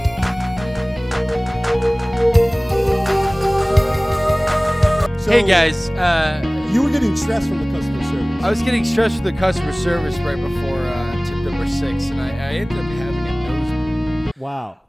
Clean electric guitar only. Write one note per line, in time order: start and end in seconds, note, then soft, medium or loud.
0.00 0.17 F3 medium
0.00 0.56 A#3 medium
0.00 0.21 C#4 medium
0.17 0.37 F#3 medium
0.37 0.95 F#3 medium
0.57 0.66 G#3 medium
0.66 2.12 A#3 medium
0.76 1.14 D#4 medium
0.96 1.35 F#3 medium
1.16 1.53 D#4 medium
1.35 1.74 F#3 medium
1.54 2.32 D#4 medium
1.74 1.94 F#3 medium
1.94 2.52 F#3 medium
2.13 3.69 A#3 medium
2.33 2.71 D#4 medium
2.53 2.91 F#3 medium
2.72 3.10 D#4 medium
2.92 3.30 F#3 medium
3.11 3.34 D#4 medium
3.31 3.49 F3 medium
3.51 4.08 F3 medium
3.70 5.26 A#3 medium
3.90 4.28 C#4 medium
4.09 4.47 F3 medium
4.29 4.67 C#4 medium
4.48 4.86 F3 medium
4.68 4.77 B3 medium
4.77 5.45 C#4 medium
4.87 5.06 F3 medium
5.07 5.64 F3 medium
5.26 6.43 A#3 medium
5.46 5.85 C#4 medium
5.66 6.03 F3 medium
5.85 6.24 C#4 medium
6.05 6.48 F3 medium
6.24 6.83 C#4 medium
6.44 6.63 A#3 medium
6.44 7.03 F#4 medium
6.64 7.42 A#3 medium
6.84 6.94 B3 medium
6.94 7.22 C#4 medium
7.03 8.01 F#4 medium
7.23 7.61 C#4 medium
7.42 7.81 A#3 medium
7.62 8.40 C#4 medium
7.81 8.01 A#3 medium
8.01 8.20 A#3 medium
8.01 8.59 F#4 medium
8.21 8.99 A#3 medium
8.40 8.50 B3 medium
8.50 8.78 C#4 medium
8.59 9.58 F#4 medium
8.79 9.18 C#4 medium
8.99 9.77 A#3 medium
9.18 9.96 C#4 medium
9.38 9.56 F3 medium
9.57 11.12 F3 medium
9.57 10.15 F4 medium
9.77 10.55 A#3 medium
9.97 10.36 C#4 medium
10.16 11.13 F4 medium
10.36 10.46 B3 medium
10.46 10.74 C#4 medium
10.55 10.94 A#3 medium
10.75 11.53 C#4 medium
10.94 11.33 A#3 medium
11.14 12.70 F3 medium
11.14 11.71 F4 medium
11.33 12.12 A#3 medium
11.53 11.63 B3 medium
11.63 11.92 C#4 medium
11.72 12.70 F4 medium
11.92 12.02 B3 medium
12.02 12.30 C#4 medium
12.12 12.50 A#3 medium
12.31 12.74 C#4 medium
12.51 12.90 A#3 medium
12.70 14.25 D#3 medium
12.90 13.67 A#3 medium
13.09 13.47 D#4 medium
13.28 14.27 F#4 medium
13.48 13.86 D#4 medium
13.68 14.07 A#3 medium
13.87 14.32 D#4 medium
14.07 14.32 A#3 medium
14.26 14.32 D#3 medium
14.26 14.32 F#4 medium